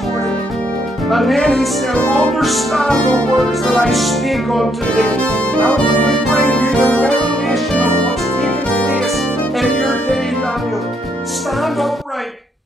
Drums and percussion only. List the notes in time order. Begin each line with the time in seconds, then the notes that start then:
0.02 concert bass drum, snare
0.26 snare
0.38 snare
0.50 concert bass drum, snare
0.74 snare
0.86 snare
0.98 concert bass drum, snare, crash
1.22 snare
1.34 snare
1.45 concert bass drum, snare
1.70 snare
1.81 snare
1.93 concert bass drum, snare
2.17 snare
2.29 snare
2.41 concert bass drum, snare
2.65 snare
2.77 snare
2.89 concert bass drum, snare
3.13 snare
3.25 snare
3.38 concert bass drum, snare
3.61 snare
3.73 snare
3.85 concert bass drum, snare
4.33 concert bass drum, snare
4.81 concert bass drum, snare, crash
5.05 snare
5.17 snare
5.29 concert bass drum, snare
5.53 snare
5.65 snare
5.77 concert bass drum, snare
6.01 snare
6.13 snare
6.25 concert bass drum, snare
6.49 snare
6.61 snare
6.73 concert bass drum, snare
6.97 snare
7.09 snare
7.21 concert bass drum, snare
7.45 snare
7.57 snare
7.69 concert bass drum, snare
7.93 snare
8.05 snare
8.17 concert bass drum, snare
8.41 snare
8.53 snare
8.65 concert bass drum, snare, crash
8.89 snare
9.01 snare
9.13 concert bass drum, snare
9.37 snare
9.49 snare
9.61 concert bass drum, snare
9.85 snare
9.97 snare
10.09 concert bass drum, snare
10.32 snare
10.44 snare
10.56 concert bass drum, snare
10.80 snare
10.92 snare
11.04 concert bass drum, snare
11.28 snare
11.40 snare
11.52 concert bass drum, snare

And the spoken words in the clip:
morning. And then he said, understand the words that I speak unto thee. I want to bring you the revelation of what's taken place in your day, Daniel. Stand upright,